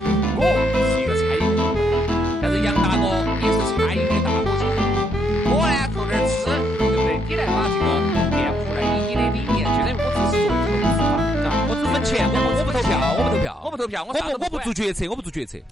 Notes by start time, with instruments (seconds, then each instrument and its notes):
Already playing: alto saxophone G4
0.05 fingered electric bass D2, clean electric guitar B3 D4 A4, high conga, low conga, short guiro
0.22 clean electric guitar B3 D4 F4, short guiro
0.39 fingered electric bass A1, alto saxophone C5, long guiro
0.56 clean electric guitar C4 E4 A4
0.73 clean electric guitar C4 E4 B4, alto saxophone C5, high conga, short guiro
0.90 short guiro
1.06 fingered electric bass E2, alto saxophone A4, long guiro
1.40 fingered electric bass E2, clean electric guitar C4 E4 A4, alto saxophone A4, high conga, short guiro
1.57 clean electric guitar C4 E4 A4, short guiro
1.74 fingered electric bass E1, alto saxophone G#4, long guiro
1.92 clean electric guitar B3 E4 G#4
2.08 clean electric guitar B3 E4 G#4, alto saxophone E4, high conga, short guiro
2.24 short guiro
2.41 fingered electric bass B1, alto saxophone D4, long guiro
2.58 high conga
2.75 fingered electric bass B1, clean electric guitar B3 E4 B4, high conga, low conga, short guiro
2.92 clean electric guitar B3 E4 G#4, short guiro
3.08 fingered electric bass A1, alto saxophone E4, long guiro
3.26 clean electric guitar C4 E4 A4
3.42 clean electric guitar C4 E4 A4, alto saxophone A4, high conga, short guiro
3.59 alto saxophone G4, short guiro
3.76 fingered electric bass E2, alto saxophone A4, long guiro
3.93 alto saxophone C5, high conga
4.10 fingered electric bass E2, clean electric guitar C4 E4 C5, high conga, short guiro
4.26 clean electric guitar C4 E4 A4, alto saxophone A4, short guiro
4.44 fingered electric bass G1, alto saxophone G4, long guiro
4.60 clean electric guitar B3 D4 G4, alto saxophone A4
4.77 clean electric guitar B3 D4 G4, alto saxophone G4, high conga, short guiro
4.94 alto saxophone G4, low conga, short guiro
5.11 fingered electric bass E1, alto saxophone G#4, long guiro
5.28 high conga
5.45 fingered electric bass B1, clean electric guitar B3 E4 G#4, high conga, low conga, short guiro
5.62 clean electric guitar B3 E4 G#4, short guiro
5.79 fingered electric bass A1, long guiro
5.95 alto saxophone G4
6.11 clean electric guitar C4 E4 A4, alto saxophone C5, high conga, short guiro
6.29 short guiro
6.46 fingered electric bass E2, clean electric guitar C4 E4 C5, alto saxophone A4, long guiro
6.79 fingered electric bass C2, clean electric guitar C4 E4 A4, alto saxophone A4, high conga, short guiro
6.97 clean electric guitar C4 E4 A4, short guiro
7.14 fingered electric bass A1, long guiro
7.29 alto saxophone A4
7.47 clean electric guitar C4 E4 A4, alto saxophone G4, high conga, short guiro
7.64 low conga, short guiro
7.80 fingered electric bass E2, clean electric guitar C4 E4 A4, long guiro
7.98 high conga
8.13 fingered electric bass F1, clean electric guitar C4 E4 A4, alto saxophone E4, high conga, low conga, short guiro
8.31 clean electric guitar C4 E4 A4, alto saxophone D4, short guiro
8.48 fingered electric bass E1, alto saxophone G#3, long guiro
8.65 alto saxophone G#3
8.81 clean electric guitar B3 E4 G#4, high conga, short guiro
8.99 short guiro
9.14 fingered electric bass B1, clean electric guitar B3 E4 G#4, long guiro
9.32 high conga
9.48 fingered electric bass G#1, clean electric guitar B3 E4 B4, high conga, short guiro
9.65 clean electric guitar B3 E4 G#4, short guiro
9.83 fingered electric bass E1, long guiro
9.99 alto saxophone D5
10.15 clean electric guitar B3 E4 G#4, high conga, short guiro
10.32 alto saxophone G#4, low conga, short guiro
10.49 fingered electric bass B1, clean electric guitar B3 E4 B4, alto saxophone E4, long guiro
10.67 alto saxophone G#4, high conga
10.82 fingered electric bass G#1, clean electric guitar B3 E4 G#4, alto saxophone E4, high conga, low conga, short guiro
10.99 clean electric guitar B3 E4 G#4, alto saxophone D4, short guiro
11.17 fingered electric bass A1, alto saxophone E4, long guiro
11.34 alto saxophone D4
11.51 clean electric guitar C4 E4 A4, alto saxophone C4, high conga, short guiro
11.67 alto saxophone D4, short guiro
11.84 fingered electric bass E2, clean electric guitar C4 E4 A4, alto saxophone C4, long guiro
12.01 alto saxophone A3
12.18 fingered electric bass C2, clean electric guitar C4 E4 A4, alto saxophone C4, high conga, short guiro
12.34 clean electric guitar C4 E4 C5, alto saxophone C4, short guiro
12.52 fingered electric bass A1, long guiro
12.84 clean electric guitar C4 E4 A4, high conga, short guiro
13.01 alto saxophone E5, low conga, short guiro
13.18 fingered electric bass E2, clean electric guitar C4 E4 G#4, alto saxophone D5, long guiro
13.34 alto saxophone C5, high conga